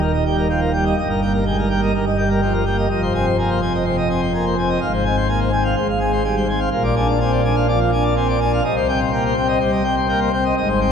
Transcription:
Already playing: D#1 D#2
0.01 A#2 A#4
0.14 D#5
0.25 G3 G5
0.37 A#4
0.49 F3 G5
0.61 A#4
0.73 G3 G5
0.86 D#5
0.97 G1 G2 D#5
1.10 A#4
1.21 A#3 G5
1.34 A#4
1.46 G#3 G5
1.58 A#4
1.70 A#3 G5
1.83 D#5
1.94 G1 G2 A#4
2.06 D#5
2.18 G3 G5
2.30 A#4
2.42 F3 G5
2.54 A#4
2.65 A#3 G5
2.78 D#5
2.90 F1 F2 D#5
3.02 C5
3.14 C4 G#5
3.26 C5
3.39 A#3 G#5
3.50 C5
3.61 C4 G#5
3.74 D#5
3.85 C3 C5
3.97 D#5
4.10 C4 G#5
4.22 C5
4.34 A#3 G#5
4.46 C5
4.58 C4 G#5
4.69 D#5
4.81 G#1 G#2 F5
4.93 C5
5.05 C4 G#5
5.17 C5
5.28 A#3 G#5
5.40 C5
5.52 C4 G#5
5.64 F5
5.76 G#1 G#2 C5
5.88 F5
6.00 G#3 G#5
6.12 C5
6.24 G3 G#5
6.36 C5
6.48 C4 G#5
6.60 F5
6.71 A#1 A#2 F5
6.84 D5
6.96 D4 G#5
7.08 D5
7.20 C4 G#5
7.32 D5
7.44 D4 G#5
7.56 F5
7.68 F3 D5
7.80 F5
7.92 D4 G#5
8.04 D5
8.16 C4 G#5
8.29 D5
8.41 D4 G#5
8.53 F5
8.64 C2 C3 D#5
8.76 C5
8.88 C4 G5
9.00 C5
9.12 A#3 G5
9.24 C5
9.36 C4 G5
9.48 D#5
9.60 G3 C5
9.72 D#5
9.84 C4 G5
9.96 C5
10.08 A#3 G5
10.21 C5
10.33 C4 G5
10.45 D#5
10.57 G#1 G#2 D#5
10.69 C5
10.81 C4 G5

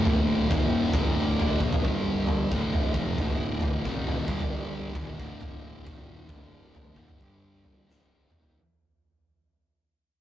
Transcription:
Already playing: D1 D2 A2 D3
0.05 floor tom
0.50 D#1 D#2 A#2 D#3, kick, floor tom
0.93 D1 D2 A2 D3, kick, floor tom
1.40 floor tom
1.60 A#1 A#2 F3 A#3, kick
1.73 floor tom
1.84 G1 G2 D3 G3, kick
2.27 floor tom
2.52 D1 D2 A2 D3, kick
2.73 floor tom
2.94 F1 F2 C3 F3, kick
3.18 D1 D2 A2 D3, kick, floor tom
3.61 floor tom
3.85 D#1 D#2 A#2 D#3, kick
4.07 floor tom
4.28 G1 G2 D3 G3, kick
4.40 floor tom
4.95 D#1 D#2 A#2 D#3, kick, floor tom
5.20 D1 D2 A2 D3, kick
5.41 floor tom
5.86 D#1 D#2 A#2 D#3, kick, floor tom
6.29 D1 D2 A2 D3, kick, floor tom
6.75 floor tom
6.96 D#1 D#2 A#2 D#3, kick, mid tom
7.08 floor tom
7.20 G1 G2 D3 G3, kick
7.64 floor tom
7.88 D1 D2 A2 D3, snare
8.31 D#1 D#2 A#2 D#3, mid tom
8.43 floor tom

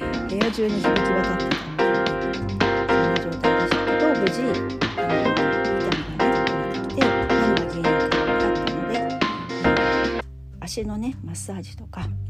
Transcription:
Already playing: C4 D#4 F4 A#4
0.02 A#3 C4 G4
0.13 G#1 A#3 C4 F4, closed hi-hat, low conga
0.29 muted clean electric guitar stroke, closed hi-hat
0.41 kick, snare, clap, high conga
0.57 muted clean electric guitar stroke, closed hi-hat
0.68 E2 A#3 C4 F4, open hi-hat
0.84 C4 D#4 F4 A#4, muted clean electric guitar stroke, closed hi-hat, high conga
0.96 D#2 G3 C4 F4 G4 A#4, kick, closed hi-hat, muted conga
1.11 muted clean electric guitar stroke
1.23 G3 C4 G4, closed hi-hat, muted conga
1.39 D#2 G3 C4 F4, closed hi-hat
1.51 muted clean electric guitar stroke, kick, snare, clap, high conga
1.67 D#3, muted clean electric guitar stroke
1.78 G3 C4 F4 G4 A#4, closed hi-hat
1.94 D#2, muted clean electric guitar stroke, closed hi-hat
2.06 D#2, muted clean electric guitar stroke, kick, closed hi-hat, muted conga
2.21 G3 C4 F4, closed hi-hat
2.33 A#1 G3 C4 F4, closed hi-hat
2.49 muted clean electric guitar stroke, closed hi-hat
2.61 C2 C4 F4 G4 A#4, kick, snare, clap, high conga
2.76 muted clean electric guitar stroke, closed hi-hat
2.88 A1 G3 C4 F4 G4 A#4, open hi-hat
3.04 G3 C4 G4, closed hi-hat, high conga
3.16 G#1 C4 F4 C5, kick, closed hi-hat, muted conga
3.32 muted clean electric guitar stroke, closed hi-hat
3.44 C4 D#4 F4 A#4, closed hi-hat, muted conga
3.59 G#1 C4 F4 A#4, closed hi-hat
3.71 C4 D#4 F4 A#4, muted clean electric guitar stroke, kick, snare, clap, high conga
3.87 G#2 C4 D#4 F4 A#4, closed hi-hat
3.99 C4 F4 A#4, closed hi-hat
4.14 D#2, muted clean electric guitar stroke, closed hi-hat
4.27 D#2, muted clean electric guitar stroke, kick, closed hi-hat, muted conga
4.42 C4 F4 C5
4.54 G#1 C4 F4 A#4, closed hi-hat, muted conga
4.70 muted clean electric guitar stroke, closed hi-hat
4.81 kick, snare, clap, high conga
4.97 G#4 F5, muted clean electric guitar stroke
5.08 E2 C4 F4 G4 A#4 D#5, open hi-hat
5.24 D#4 C5, muted clean electric guitar stroke, closed hi-hat, high conga
5.36 D#2 G3 C4 F4 G4 A#4, kick, closed hi-hat, muted conga
5.52 muted clean electric guitar stroke, closed hi-hat
5.64 G3 C4 G4, closed hi-hat, muted conga
5.79 D#2 G3 C4 F4, closed hi-hat
5.92 muted fingered electric bass stroke, kick, snare, clap, high conga
6.07 D#3, muted clean electric guitar stroke
6.19 G3 C4 F4 G4 A#4, closed hi-hat
6.35 D#2, muted clean electric guitar stroke, closed hi-hat
6.47 D#2, muted clean electric guitar stroke, kick, closed hi-hat, muted conga
6.62 G3 C4 F4
6.74 A#1 G3 C4 F4, closed hi-hat
6.90 muted clean electric guitar stroke, closed hi-hat
7.02 C2 C4 F4 G4 A#4, kick, snare, clap, high conga
7.18 muted clean electric guitar stroke
7.29 A1 G3 C4 F4 G4 A#4, open hi-hat
7.44 G3 C4 G4, closed hi-hat, high conga
7.57 G#1 C4 F4 C5, kick, closed hi-hat, muted conga
7.72 muted clean electric guitar stroke, closed hi-hat
7.84 C4 D#4 F4 A#4, closed hi-hat, muted conga
8.00 G#1 C4 F4 A#4, closed hi-hat
8.11 C4 D#4 F4 A#4, muted fingered electric bass stroke, kick, snare, clap, high conga
8.27 G#2 C4 D#4 F4 A#4, muted clean electric guitar stroke
8.39 C4 F4 A#4, closed hi-hat
8.55 D#2, muted clean electric guitar stroke, closed hi-hat
8.67 D#2, muted clean electric guitar stroke, kick, closed hi-hat, muted conga
8.82 C4 F4 C5
8.94 G#1 C4 F4 A#4 F5, closed hi-hat
9.10 muted clean electric guitar stroke, closed hi-hat
9.21 G#2 C6, kick, snare, clap, high conga
9.37 F2, muted clean electric guitar stroke
9.49 C4 F4 A#4, open hi-hat
9.64 A1 C4 D#4 F4 A#4, muted clean electric guitar stroke, closed hi-hat, high conga
9.76 G#1 C3 A#3 C4 D#4 F4 A#4, kick, crash, muted conga
9.92 muted clean electric guitar stroke, closed hi-hat
10.04 muted clean electric guitar stroke, closed hi-hat, muted conga

